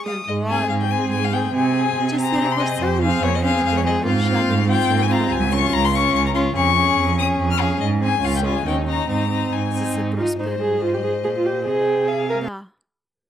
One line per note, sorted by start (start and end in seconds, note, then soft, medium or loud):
0.06 0.14 G#3 soft
0.06 0.15 F5 soft
0.06 0.27 D#6 soft
0.27 0.65 G#2 medium
0.27 0.36 D#5 medium
0.48 0.90 C4 soft
0.48 0.90 G#4 soft
0.48 0.68 G#5 medium
0.69 1.07 G#2 medium
0.69 0.73 F5 medium
0.81 0.92 G5 medium
0.90 1.32 C4 medium
0.90 1.32 G#4 soft
0.90 1.11 G#5 medium
1.12 1.49 G#2 medium
1.12 1.26 G#5 medium
1.24 1.34 F5 medium
1.32 1.53 C4 soft
1.32 1.53 G#4 soft
1.32 1.54 G5 medium
1.53 1.91 C3 medium
1.53 1.74 C4 medium
1.53 1.73 G#4 soft
1.53 2.17 G#5 medium
1.74 2.16 C4 soft
1.74 2.16 G#4 soft
1.96 2.34 C3 medium
2.16 2.58 C4 medium
2.16 2.59 G#4 medium
2.16 2.53 A#5 medium
2.38 2.76 C3 medium
2.51 2.61 C6 medium
2.59 2.80 C4 soft
2.59 2.80 G#4 soft
2.59 2.83 D#5 medium
2.80 3.17 F2 medium
2.80 3.01 C5 medium
3.01 3.41 C4 medium
3.01 3.42 G#4 medium
3.01 3.25 F5 medium
3.22 3.59 F2 medium
3.22 3.36 C#5 medium
3.35 3.43 D#5 medium
3.42 3.84 C4 medium
3.42 3.84 G#4 medium
3.42 3.64 F5 medium
3.64 4.01 F2 medium
3.64 3.75 F5 medium
3.77 3.81 C#5 medium
3.84 4.04 C4 medium
3.84 4.05 G#4 medium
3.84 3.94 D#5 medium
4.04 4.43 G#2 medium
4.04 4.26 C4 medium
4.04 4.24 F4 medium
4.04 4.68 F5 loud
4.25 4.66 C4 medium
4.25 4.67 F4 medium
4.48 4.85 G#2 medium
4.67 5.09 C4 medium
4.67 5.09 F4 medium
4.67 5.04 G5 loud
4.90 5.27 G#2 medium
5.02 5.13 G#5 medium
5.10 5.31 C4 medium
5.10 5.30 F4 medium
5.10 5.33 A#5 medium
5.32 5.69 C#2 medium
5.32 5.54 G#5 medium
5.52 5.93 C#4 medium
5.52 5.92 F4 medium
5.52 5.75 C#6 loud
5.73 6.10 C#2 medium
5.73 5.86 A#5 loud
5.85 5.97 C6 medium
5.93 6.34 C#4 medium
5.93 6.33 F4 medium
5.93 6.14 C#6 loud
6.14 6.51 C#2 medium
6.14 6.25 C#6 medium
6.26 6.30 A#5 medium
6.34 6.55 C#4 medium
6.34 6.55 F4 medium
6.34 6.43 C6 medium
6.55 6.93 F2 medium
6.55 6.75 C#4 medium
6.55 6.76 G#4 medium
6.55 7.17 C#6 loud
6.75 7.17 C#4 medium
6.75 7.17 G#4 medium
6.97 7.34 F2 medium
7.17 7.58 C#4 medium
7.17 7.59 G#4 medium
7.17 7.27 D#6 medium
7.39 7.76 F2 medium
7.51 7.62 F6 medium
7.59 7.80 C#4 medium
7.59 7.80 G#4 medium
7.59 7.80 F5 medium
7.80 8.18 G#2 medium
7.80 7.88 D#5 medium
8.01 8.21 C4 medium
8.01 8.22 G#4 medium
8.01 8.26 G#5 medium
8.21 8.61 C#2 medium
8.21 8.43 C#4 medium
8.21 8.44 F4 medium
8.21 8.35 F5 medium
8.36 8.40 G5 medium
8.43 8.65 C#4 soft
8.43 8.65 F4 soft
8.43 8.66 G#5 medium
8.66 9.04 D#2 medium
8.66 8.86 C#4 soft
8.66 8.86 D#4 soft
8.66 8.75 G5 medium
8.86 9.08 C#4 soft
8.86 9.08 D#4 medium
8.86 9.09 A#5 medium
9.08 9.47 G#2 medium
9.08 9.30 C4 soft
9.08 9.29 D#4 soft
9.08 9.54 A#5 medium
9.30 9.73 C4 soft
9.30 9.73 D#4 soft
9.52 9.91 G#2 medium
9.52 9.95 G#5 medium
9.74 10.16 C4 soft
9.74 10.16 D#4 soft
9.96 10.34 G#2 medium
10.17 10.38 D#4 soft
10.17 10.26 F4 medium
10.38 11.26 G#2 soft
10.38 10.47 D#4 soft
10.38 10.79 C5 soft
10.38 11.62 D#5 soft
10.61 10.83 G#4 medium
10.81 10.95 F4 medium
10.81 12.10 C5 soft
10.93 11.03 G4 soft
11.03 11.11 G#4 medium
11.24 11.68 A#2 soft
11.24 11.28 G#4 medium
11.37 11.47 F4 soft
11.45 11.65 G4 soft
11.65 12.48 C3 soft
11.65 12.28 G#4 medium
11.65 11.87 D#5 soft
11.85 12.10 G5 soft
12.08 12.48 F5 soft
12.08 12.29 G#5 soft
12.29 12.38 A#4 medium
12.29 12.37 G#5 soft